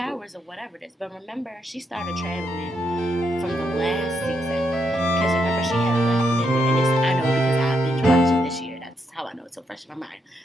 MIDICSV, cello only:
0, 0, Header, 1, 2, 480
1, 0, Start_track
1, 0, Key_signature, -1, "major"
1, 0, Tempo, 504202
1, 1877, Time_signature, 6, 3, 24, 8
1, 2840, Tempo, 495868
1, 6200, Tempo, 528634
1, 8453, End_track
2, 0, Start_track
2, 0, Title_t, "Cello"
2, 0, Program_c, 0, 42
2, 1868, Note_on_c, 0, 41, 49
2, 2510, Note_off_c, 0, 41, 0
2, 2593, Note_on_c, 0, 41, 50
2, 3235, Note_off_c, 0, 41, 0
2, 3315, Note_on_c, 0, 40, 55
2, 3949, Note_off_c, 0, 40, 0
2, 4037, Note_on_c, 0, 40, 61
2, 4672, Note_off_c, 0, 40, 0
2, 4754, Note_on_c, 0, 41, 67
2, 5385, Note_off_c, 0, 41, 0
2, 5467, Note_on_c, 0, 46, 75
2, 6110, Note_off_c, 0, 46, 0
2, 6191, Note_on_c, 0, 48, 76
2, 6820, Note_off_c, 0, 48, 0
2, 6903, Note_on_c, 0, 48, 80
2, 7552, Note_off_c, 0, 48, 0
2, 7634, Note_on_c, 0, 41, 86
2, 7903, Note_off_c, 0, 41, 0
2, 8453, End_track
0, 0, End_of_file